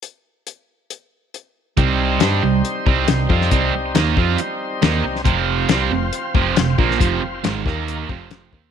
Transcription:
<<
  \new Staff \with { instrumentName = "Tonewheel organ" } { \time 4/4 \key c \minor \tempo 4 = 138 r1 | <g c' ees' c''>1~ | <g c' ees' c''>1 | <c' f' c''>1~ |
<c' f' c''>4. <bes ees' bes'>4 <c' f' c''>4. | }
  \new Staff \with { instrumentName = "Distorted electric guitar" } { \clef bass \time 4/4 \key c \minor r1 | <c g c'>4 <g d' g'>8 <c g>8 r8 <c g c'>8 <c g>8 <f c' f'>8 | <c g c'>8 r8 <ees bes ees'>8 <f c' f'>8 r4 <ees bes ees'>8 r8 | <f, c f>4 <c g c'>8 <f, c>8 r8 <f, c f>8 <f, c>8 <bes, f bes>8 |
<f, c f>8 r8 <aes, ees aes>8 <ees bes ees'>4 <f, c f>4 <ees bes ees'>8 | }
  \new Staff \with { instrumentName = "FM bass" } { \clef bass \time 4/4 \key c \minor r1 | c,4 g,8 c,8 r8 c,8 c,8 f,8 | c,8 c,8 ees,8 f,8 r4 ees,8 c,8 | f,,4 c,8 f,,8 r8 f,,8 f,,8 bes,,8 |
f,,8 f,,8 aes,,8 ees,4 f,,4 ees,8 | }
  \new DrumStaff \with { instrumentName = "Drums" } \drummode { \time 4/4 hh4 hh4 hh4 hh4 | <hh bd>4 <hh sn>4 hh8 bd8 <hh sn>8 bd16 sn16 | <hh bd>4 <hh sn>8 bd8 hh4 <hh sn>8. sn16 | <hh bd>4 <hh sn>4 hh8 bd8 <hh sn>8 bd16 sn16 |
<hh bd>4 <hh sn>8 <bd sn>8 hh8 bd8 <hh sn>8 bd8 | }
>>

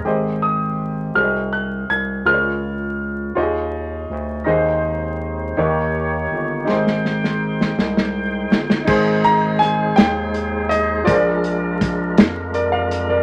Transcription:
<<
  \new Staff \with { instrumentName = "Grand piano" } { \time 6/8 \key aes \major \tempo 4. = 54 r8 ees'''4 f'''8 ges'''8 aes'''8 | f'''2~ f'''8 r8 | r2. | r2. |
r8 bes''8 aes''8 g''4 ees''8 | d''4. r4. | }
  \new Staff \with { instrumentName = "Grand piano" } { \time 6/8 \key aes \major <g' aes' c'' ees''>4. <ges' aes' c'' d'' ees''>4. | <f' aes' bes' c'' des''>4. <f' g' aes' des'' ees''>4. | <ees' aes' c'' ees''>4. <ees' g' bes' des''>4. | <ees' g' aes' c''>2. |
<ees' aes' c''>2. | <f' aes' bes' c'' d''>2. | }
  \new Staff \with { instrumentName = "Grand piano" } { \clef bass \time 6/8 \key aes \major aes,4. c4. | des4. ees'4. | ees4. ees4. | aes,4. r4. |
aes,4. r4. | bes,4. r8 <bes' d''>16 <d'' f''>8 <bes' d''>16 | }
  \new Staff \with { instrumentName = "Tonewheel organ" } { \time 6/8 \key aes \major r2. | r2. | <aes c' ees' bes' c''>4. <bes ees' g' des''>4. | <aes ees' c'' g''>2. |
<aes ees' aes' c''>2. | <aes d' f' bes'>2. | }
  \new Staff \with { instrumentName = "FM bass" } { \clef bass \time 6/8 \key aes \major aes,,4. c,4 c,8 | des,4. ees,4 d,8 | ees,4. ees,4 g,,8 | aes,,4. c,4 g,,8 |
aes,,4. ees,4. | bes,,4. f,4. | }
  \new DrumStaff \with { instrumentName = "Drums" } \drummode { \time 6/8 r4. r4. | r4. r4. | r4. r4. | sn16 sn16 sn16 sn8 sn16 sn16 sn8. sn16 sn16 |
<cymc bd>8 hh8 <hh sn>8 <hh sn>8 hh8 hh8 | <hh bd>8 hh8 <hh bd sn>8 <hh sn>8 hh8 hh8 | }
>>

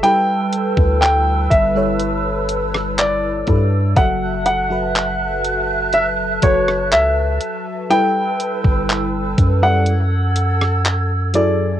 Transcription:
<<
  \new Staff \with { instrumentName = "Flute section" } { \time 4/4 \key fis \phrygian \tempo 4 = 61 << { <b' e'''>1 | <e'' fis'''>1 | <b' e'''>2 <a' e'''>2 | } \\ { a''1 | a''1~ | a''2 gis'''2 | } >> }
  \new Staff \with { instrumentName = "Grand piano" } { \time 4/4 \key fis \phrygian g''4 g''8 e''4 r8 d''4 | fis''8 fis''4. e''8 cis''8 e''4 | g''4.~ g''16 fis''4.~ fis''16 d''8 | }
  \new Staff \with { instrumentName = "FM electric piano" } { \time 4/4 \key fis \phrygian <g e' a' b'>4. r16 <g e' a' cis''>4. r16 <g e' a' b'>8 | <fis fis' a' e''>8 r16 <fis fis' a' b'>4. r16 <fis fis' a' b'>4~ <fis fis' a' b'>16 r16 | <g e' a' b'>4. r16 <g e' a' d''>16 r4. <fis e' gis' a'>8 | }
  \new Staff \with { instrumentName = "808-style bass" } { \clef bass \time 4/4 \key fis \phrygian r8. d,8. g,,2 g,8 | fis,,2~ fis,,8 fis,,8 cis,8 r8 | r8. g,,8. fis,2~ fis,8 | }
  \new DrumStaff \with { instrumentName = "Drums" } \drummode { \time 4/4 hh8 hh16 bd16 <hc hh>8 <hh bd>8 hh8 hh16 ss16 <hc hh>8 <hh bd>8 | <hh bd>8 hh8 <hc hh>8 hh8 hh8 <hh bd>16 ss16 <hc hh>8 hh8 | hh8 hh16 bd16 <hc hh>8 <hh bd>8 hh8 hh16 ss16 <hc hh>8 hh8 | }
>>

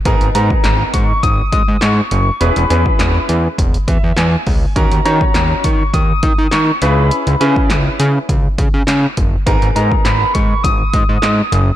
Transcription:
<<
  \new Staff \with { instrumentName = "Soft synth lead" } { \time 4/4 \key gis \minor \tempo 4 = 102 r8 ais''4 cis'''8 dis'''8 dis'''8 cis'''8 cis'''8 | b''4. r2 r8 | r8 ais''4 cis'''8 dis'''4 cis'''8 b''8~ | b''4. r2 r8 |
r8 ais''8 b''8 cis'''8 dis'''2 | }
  \new Staff \with { instrumentName = "Grand piano" } { \time 4/4 \key gis \minor <b dis' gis' ais'>8 <b dis' gis' ais'>4~ <b dis' gis' ais'>16 r2 r16 | <cis' e' gis' b'>8 <cis' e' gis' b'>4~ <cis' e' gis' b'>16 r8. e''8 gis''4 | <cis' dis' fis' ais'>8 <cis' dis' fis' cis''>4~ <cis' dis' fis' cis''>16 r4. r16 <cis' e' gis' b'>8~ | <cis' e' gis' b'>8 <cis' e' gis' b'>4~ <cis' e' gis' b'>16 r2 r16 |
<b dis' gis' ais'>8 <b dis' gis' ais'>4~ <b dis' gis' ais'>16 r2 r16 | }
  \new Staff \with { instrumentName = "Analog synth bass" } { \clef bass \time 4/4 \key gis \minor gis,,16 gis,,16 gis,8 gis,,8 gis,8 gis,,8 gis,16 gis,16 gis,8 fis,,8 | e,,16 e,,16 e,8 e,,8 e,8 e,,8 e,16 e,16 e,8 cis,8 | dis,16 dis,16 dis8 dis,8 dis8 dis,8 dis16 dis16 dis8 cis,8~ | cis,16 cis,16 cis8 cis,8 cis8 cis,8 cis16 cis16 cis8 fis,,8 |
gis,,16 gis,,16 gis,8 gis,,8 gis,8 gis,,8 gis,16 gis,16 gis,8 fis,,8 | }
  \new DrumStaff \with { instrumentName = "Drums" } \drummode { \time 4/4 <hh bd>16 hh16 hh16 bd16 <hc hh sn>8 <hh bd>8 <hh bd>8 <hh bd>8 <hc hh sn>8 hh8 | hh16 hh16 hh16 bd16 <hc hh sn>8 hh8 <hh bd>16 hh16 <hh bd>8 <hc hh sn>8 <hho bd>8 | <hh bd>16 hh16 hh16 bd16 <hc hh sn>8 <hh bd>8 <hh bd>8 <hh bd>8 <hc hh sn>8 hh8 | hh16 hh16 hh16 bd16 <hc hh sn>8 hh8 <hh bd>8 <hh bd>8 <hc hh sn>8 <hh bd>8 |
<hh bd>16 hh16 hh16 bd16 <hc hh sn>8 <hh bd>8 <hh bd>8 <hh bd>8 <hc hh sn>8 hh8 | }
>>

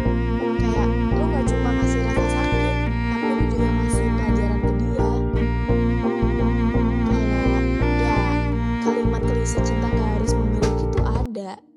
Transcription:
<<
  \new Staff \with { instrumentName = "Upright piano" } { \time 4/4 \key g \minor \tempo 4 = 85 <bes c' f' bes'>8 <bes c' f' bes'>8 <bes c' f' bes'>8 <bes c' f' g'>8 <bes c' f' a'>8 <bes c' f' bes'>8 <bes c' f' c''>8 <bes d' g' bes'>8~ | <bes d' g' bes'>8 <bes d' g' a'>8 <bes d' g' bes'>8 <bes d' g' bes'>8 <bes d' g' bes'>8 <bes d' g' bes'>8 <bes d' g' bes'>8 <bes d' g' bes'>8 | <bes c' f' bes'>8 <bes c' f' g'>8 <bes c' f' bes'>8 <bes c' f' bes'>8 <bes c' f' bes'>8 <bes c' f' g'>8 <bes c' f' bes'>8 <bes d' g' bes'>8~ | <bes d' g' bes'>8 <bes d' g' a'>8 <bes d' g' bes'>8 <bes d' g' c''>8 <bes d' g' bes'>8 <bes d' g' bes'>8 <bes d' g' a'>8 <bes d' g' a'>8 | }
  \new Staff \with { instrumentName = "Upright piano" } { \clef bass \time 4/4 \key g \minor bes,4. r2 bes,8~ | bes,4 r2. | bes,4. r2 bes,8~ | bes,4 r2. | }
  \new Staff \with { instrumentName = "Cello" } { \time 4/4 \key g \minor bes2 c'4 d'4 | bes4 bes2 r8 bes8~ | bes2 c'4 d'4 | bes4 bes2 r4 | }
  \new Staff \with { instrumentName = "Fingered electric bass" } { \clef bass \time 4/4 \key g \minor bes,,8 r16 bes,,16 bes,,8 bes,,8 bes,,8 bes,,8 bes,,8 bes,,8~ | bes,,8 r16 bes,,16 bes,,8 bes,,8 bes,,8 bes,,8 bes,,8 bes,,8 | bes,,8 r16 bes,,16 bes,,8 bes,,8 bes,,8 bes,,8 bes,,8 bes,,8~ | bes,,8 r16 bes,,16 bes,,8 bes,,8 bes,,8 bes,,8 bes,,8 bes,,8 | }
  \new DrumStaff \with { instrumentName = "Drums" } \drummode { \time 4/4 r4 r4 r4 r4 | r4 r4 r4 r4 | r4 r4 r4 r4 | r4 r4 r4 sn16 tommh16 toml16 tomfh16 | }
>>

